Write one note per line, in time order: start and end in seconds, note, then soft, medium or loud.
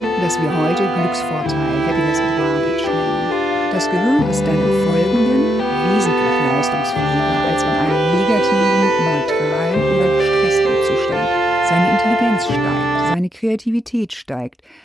0.00 1.41 D2 medium
0.00 1.44 B3 loud
0.00 1.48 C4 medium
0.00 0.17 F4 soft
0.00 0.04 A4 soft
0.00 0.41 A4 medium
0.00 0.50 A4 medium
0.00 0.75 F5 medium
0.26 0.64 F4 medium
0.50 0.99 G4 medium
0.50 0.88 A4 medium
0.75 1.13 F5 medium
0.98 1.48 F4 medium
0.98 1.22 E5 medium
1.22 1.46 F5 medium
1.44 4.17 D2 medium
1.44 2.88 E4 loud
1.44 1.94 G4 medium
1.69 2.06 G5 medium
1.92 2.39 A4 medium
1.92 2.29 B4 medium
2.16 2.52 G5 medium
2.38 2.75 G4 medium
2.38 2.86 B4 medium
2.62 2.98 F4 medium
2.84 4.23 D4 loud
2.84 3.32 G4 medium
2.84 3.21 B4 medium
3.06 3.43 F4 medium
3.29 3.75 F4 medium
3.29 3.67 G4 medium
3.51 3.89 F5 medium
3.73 4.24 A4 medium
3.73 3.98 E5 medium
3.96 4.35 F5 medium
4.18 6.90 D2 medium
4.23 5.16 G3 loud
4.23 5.61 B4 loud
4.42 4.80 B4 medium
4.66 5.03 G4 medium
4.89 5.26 F5 medium
5.11 5.60 A3 loud
5.11 5.49 G4 medium
5.35 5.72 F4 medium
5.58 6.95 B3 loud
5.58 6.07 G4 medium
5.58 5.95 B4 medium
5.81 6.18 F4 medium
6.04 6.41 G4 medium
6.04 6.52 A4 loud
6.26 6.63 F5 medium
6.50 8.36 G4 medium
6.50 6.73 E5 medium
6.73 6.97 F5 medium
6.95 9.70 D2 medium
6.95 7.90 D4 loud
7.20 7.57 E5 medium
7.43 7.81 C5 medium
7.67 8.04 E5 medium
7.89 8.27 G4 medium
7.89 9.30 B4 loud
8.13 8.50 E4 medium
8.36 8.73 C4 medium
8.36 8.84 G4 medium
8.60 8.96 E4 medium
8.82 9.19 G4 medium
8.82 9.28 A4 medium
9.06 9.42 E5 medium
9.28 9.74 A4 loud
9.28 9.76 B4 medium
9.28 9.51 D5 medium
9.52 9.75 E5 medium
9.74 12.46 D2 medium
9.74 11.12 G4 loud
9.74 10.21 C5 medium
9.99 10.35 F5 medium
10.20 10.57 C5 medium
10.20 10.68 D5 medium
10.44 10.80 F5 medium
10.65 11.02 A4 medium
10.65 11.14 C5 medium
10.88 11.25 F4 medium
11.11 12.48 F4 loud
11.11 12.49 A4 medium
11.11 11.48 C5 medium
11.35 11.71 F4 medium
11.58 11.94 A4 medium
11.81 12.18 F5 medium
12.04 12.27 E5 soft
12.49 13.14 C2 medium
12.49 13.14 D4 loud
12.49 13.14 A4 medium
12.72 13.10 G5 soft
12.95 13.14 E5 soft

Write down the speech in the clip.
das wir heute Glücksvorteil, Happiness Advantage nennen. Das Gehirn ist dann im Folgenden wesentlich leistungsfähiger als in einem negativen, neutralen oder gestressten Zustand. Seine Intelligenz steigt, seine Kreativität steigt,